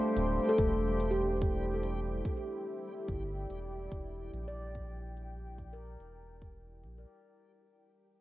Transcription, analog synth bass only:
0.17 0.39 D1 medium
0.59 2.22 E1 medium
3.09 3.46 G1 medium
3.50 3.88 E1 medium
3.92 4.29 E1 medium
4.33 5.97 A#1 medium
6.00 6.85 E1 medium
6.83 7.05 A#1 medium

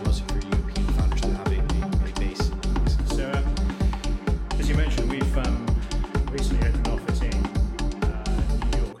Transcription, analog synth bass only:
0.05 0.15 G1 loud
0.29 0.39 F1 medium
0.52 0.62 G1 medium
0.76 0.86 G1 medium
0.88 1.06 G1 medium
1.12 1.20 G1 loud
1.23 1.32 F1 medium
1.59 1.67 F1 medium
1.69 1.79 A#1 medium
1.93 2.03 G1 loud
2.16 2.26 F1 medium
2.40 2.50 G1 medium
2.63 2.73 G1 medium
2.76 2.94 G1 medium
2.99 3.08 G1 loud
3.10 3.20 F1 medium
3.46 3.55 F1 medium
3.57 3.67 A#1 loud
3.80 3.90 G1 loud
4.04 4.14 F1 medium
4.27 4.37 G1 medium
4.51 4.61 G1 medium
4.63 4.81 G1 medium
4.87 4.95 G1 loud
4.98 5.07 F1 medium
5.34 5.42 F1 medium
5.45 5.54 A#1 loud
5.68 5.78 G1 loud
5.91 6.01 F1 medium
6.15 6.25 G1 medium
6.38 6.48 G1 medium
6.51 6.69 G1 medium
6.74 6.83 G1 loud
6.85 6.95 F1 medium
7.21 7.30 F1 medium
7.32 7.42 A#1 loud
7.55 7.65 G1 loud
7.79 7.89 F1 medium
8.02 8.12 G1 loud
8.26 8.36 G1 medium
8.38 8.56 G1 medium
8.62 8.70 G1 loud
8.73 8.83 F1 medium

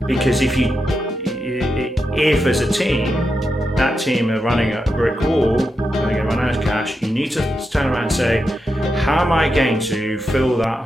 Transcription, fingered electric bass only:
0.00 0.50 C2 medium
0.53 0.87 F1 medium
1.61 1.80 F1 medium
1.82 muted fingered electric bass stroke soft
1.97 2.16 F1 medium
2.33 2.52 F2 medium
2.53 2.69 F1 medium
2.89 3.39 C2 medium
3.42 3.76 F1 medium
4.50 4.68 F1 medium
4.69 muted fingered electric bass stroke soft
4.86 5.05 F1 medium
5.22 5.40 F2 medium
5.41 5.57 F1 medium
5.78 6.28 C2 medium
6.30 6.65 F1 medium
7.39 7.57 F1 medium
7.75 7.93 F1 loud
8.11 8.29 F2 medium
8.31 8.46 F1 medium
8.67 9.17 C2 medium
9.20 9.54 F1 medium
10.27 10.46 F1 medium
10.48 muted fingered electric bass stroke soft

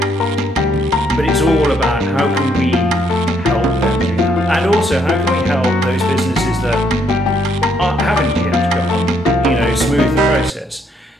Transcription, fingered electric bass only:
0.00 0.50 G2 medium
0.56 0.90 D2 loud
0.92 1.09 D2 medium
1.09 1.95 C2 medium
2.00 2.51 G2 loud
2.55 3.40 F2 loud
3.46 3.97 C2 loud
4.00 4.85 F2 medium
4.91 5.41 F2 medium
5.45 6.30 F#2 medium
6.36 6.86 A1 loud
6.90 7.75 G1 medium
7.81 8.31 D2 loud
8.35 9.20 F2 medium
9.26 9.77 C2 loud
9.81 10.50 C2 medium

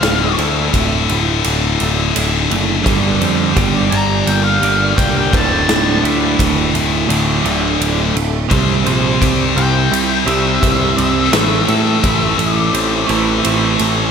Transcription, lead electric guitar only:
0.00 0.34 F5 medium
3.91 4.28 A#5 medium
4.27 4.43 G5 medium
4.44 4.94 F5 medium
4.97 5.16 G5 medium
5.18 5.35 G5 medium
5.36 6.01 A5 medium
9.57 10.23 G5 loud
10.27 10.96 E5 loud
10.97 12.53 E5 medium
12.53 13.40 D5 medium

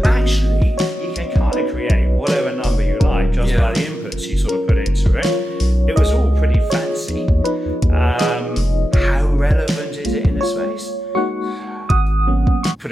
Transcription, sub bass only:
0.05 0.61 G#1 loud
1.16 1.24 B1 soft
1.36 1.49 B1 loud
1.73 1.80 B1 medium
1.90 2.18 B1 loud
2.64 2.92 F1 medium
3.01 3.58 D#1 loud
4.12 4.20 F#1 soft
4.32 4.45 F#1 medium
4.69 4.76 F#1 medium
4.86 5.15 F#1 medium
5.60 5.89 B1 medium
5.97 6.54 C#2 loud
7.09 7.17 D#2 soft
7.28 7.41 D#2 medium
7.66 7.72 D#2 soft
7.82 8.11 D#2 medium
8.57 8.85 F1 loud
8.94 9.50 F#1 loud
10.05 10.13 A#1 soft
10.25 10.38 A#1 medium
11.90 12.47 G#1 loud

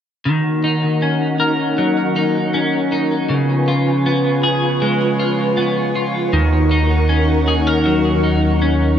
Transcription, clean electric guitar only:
0.25 3.29 D#3 medium
0.64 2.15 D#4 soft
1.02 2.54 C#4 soft
1.40 3.37 A#4 medium
1.78 3.38 F#3 medium
2.16 2.91 D#4 soft
2.54 4.06 C#4 soft
2.92 3.38 D#4 soft
3.29 6.33 C#3 medium
3.68 5.18 F4 soft
4.06 5.56 B3 soft
4.43 6.41 G#4 medium
4.82 6.41 G#3 medium
5.19 5.94 F4 soft
5.57 6.41 B3 medium
5.95 6.41 F4 soft
6.33 8.99 D#3 medium
6.71 8.22 D#4 medium
7.09 8.61 C#4 soft
7.48 7.67 G#4 soft
7.67 8.99 A#4 soft
7.86 8.99 F#3 medium
8.23 8.98 D#4 soft
8.62 8.99 C#4 medium

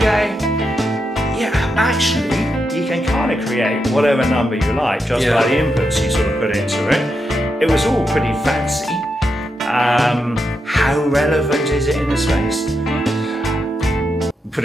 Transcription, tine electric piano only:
0.00 0.53 A3 medium
0.00 0.53 C4 medium
0.00 0.54 E4 medium
0.00 0.53 A4 loud
0.59 0.76 A3 medium
0.59 0.76 C4 medium
0.59 0.76 E4 medium
0.59 0.76 A4 medium
0.78 1.13 A3 medium
0.78 1.13 C4 medium
0.78 1.13 E4 medium
0.78 1.13 A4 medium
1.16 1.51 A3 medium
1.16 1.51 C4 medium
1.16 1.51 E4 medium
1.16 1.51 A4 medium
1.54 1.89 A3 medium
1.54 1.89 C4 medium
1.54 1.89 E4 medium
1.54 1.89 A4 medium
1.92 2.97 A3 medium
1.92 2.97 C4 medium
1.92 2.97 E4 medium
1.92 2.97 A4 medium
3.08 3.43 A3 medium
3.08 3.43 C4 medium
3.08 3.43 E4 medium
3.08 3.43 A4 medium
3.47 4.86 A3 medium
3.47 4.86 C4 medium
3.47 4.86 E4 medium
3.47 4.86 A4 medium
5.96 6.13 A3 medium
5.96 6.13 C4 medium
5.96 6.13 E4 medium
5.96 6.13 A4 medium
6.14 6.67 A3 medium
6.14 6.67 D4 medium
6.14 6.67 F4 medium
6.14 6.67 A4 medium
6.73 6.90 A3 medium
6.73 6.90 D4 medium
6.73 6.90 F4 medium
6.73 6.90 A4 medium
6.91 7.27 A3 medium
6.91 7.26 D4 medium
6.91 7.27 F4 medium
6.91 7.27 A4 medium
7.29 7.65 A3 medium
7.29 7.65 D4 medium
7.29 7.65 F4 medium
7.29 7.65 A4 medium
7.69 8.04 A3 medium
7.69 8.04 D4 medium
7.69 8.04 F4 medium
7.69 8.04 A4 medium
8.07 9.12 A3 medium
8.07 9.12 D4 medium
8.07 9.12 F4 medium
8.07 9.12 A4 medium
9.22 9.57 A3 medium
9.22 9.57 D4 medium
9.22 9.57 F4 medium
9.22 9.57 A4 medium
9.60 11.00 A3 medium
9.60 11.00 D4 medium
9.60 11.00 F4 medium
9.60 11.00 A4 medium
12.10 12.27 A3 medium
12.10 12.28 D4 medium
12.10 12.28 F4 medium
12.10 12.28 B4 medium
12.30 12.82 A3 medium
12.30 12.82 C4 medium
12.30 12.82 E4 medium
12.30 12.82 A4 medium
12.87 13.04 A3 medium
12.87 13.04 C4 medium
12.87 13.04 E4 medium
12.87 13.05 A4 medium
13.06 13.41 A3 medium
13.06 13.41 C4 medium
13.06 13.41 E4 medium
13.06 13.41 A4 medium
13.45 13.80 A3 medium
13.45 13.80 C4 medium
13.45 13.80 E4 medium
13.45 13.80 A4 medium
13.83 14.18 A3 medium
13.83 14.18 C4 medium
13.83 14.18 E4 medium
13.83 14.18 A4 medium
14.20 14.31 A3 medium
14.20 14.31 C4 medium
14.20 14.31 E4 medium
14.20 14.31 A4 medium

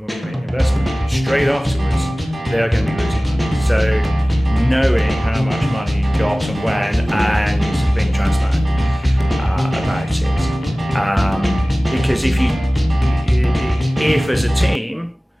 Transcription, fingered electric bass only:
0.60 0.83 C2 medium
1.00 muted fingered electric bass stroke soft
1.12 1.25 C3 medium
1.39 1.52 C3 medium
1.65 1.89 C2 medium
1.92 2.15 C3 medium
2.71 2.95 A#2 medium
3.24 3.37 C2 medium
3.50 3.74 C2 medium
3.78 4.69 C2 medium
4.83 5.06 C2 medium
5.23 muted fingered electric bass stroke soft
5.35 5.48 C3 medium
5.61 5.74 C3 medium
5.87 6.11 C2 medium
6.14 6.37 C3 medium
6.94 7.17 A#2 medium
7.46 7.59 C2 loud
7.72 7.96 C2 medium
7.99 8.91 C2 medium
9.05 9.28 C2 medium
9.45 muted fingered electric bass stroke soft
9.56 9.70 C3 medium
9.84 9.97 C3 medium
10.09 10.33 C2 medium
10.38 10.61 C3 medium
11.16 11.40 A#2 medium
11.69 11.82 C2 loud
11.97 12.19 C2 medium
12.22 13.14 C2 medium
13.28 13.51 C2 medium
13.69 muted fingered electric bass stroke soft
13.80 13.93 C3 medium
14.07 14.20 C3 medium
14.33 14.56 C2 medium
14.60 14.75 C3 medium

